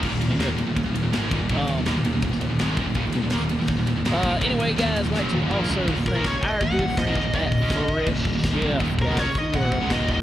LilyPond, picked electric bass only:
\new Staff \with { instrumentName = "Picked electric bass" } { \clef bass \time 4/4 \key ees \minor \tempo 4 = 164 ees,,16 ees,,16 ees,,16 ees,,16 ees,16 ees,,16 ees,,16 ees,,16 ees,,16 ees,,16 ees,,16 ees,,16 aes,,8 ees,,16 ees,,16 | ees,,16 ees,,16 ees,,16 ees,,16 ees,16 ees,,16 ees,,16 ees,,16 ees,,16 ees,,16 ees,,16 ees,,16 aes,,8 ees,,16 ees,,16 | ees,,16 ees,,16 ees,,16 ees,,16 ees,16 ees,,16 ees,,16 ees,,16 ees,,16 ees,,16 ees,,16 ees,,16 aes,,8 ees,,16 ees,,16 | ees,,16 ees,,16 ees,,16 ees,,16 ees,16 ees,,16 ees,,16 ees,,16 ges,,8 ees,,16 ges,,16 bes,,8 des,16 ges,,16 |
ees,,16 ees,,8 des,8 r8. ees,,16 ees,,16 ees,,16 ees,,8 aes,,16 ees,,16 ees,,16 | ees,,16 ees,,8 des,8 r8. ees,,16 ees,,16 ees,,16 ees,,8 aes,,16 ees,,16 ees,,16 | ees,,16 ees,,8 des,8 r8. ees,,16 ees,,16 ees,,16 des,16 ees,,4 | }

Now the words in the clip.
and then go. Um, so yeah, who knows? Uh, anyway, guys, like to also thank our good friends at Fresh Chef, guys. If you are up in the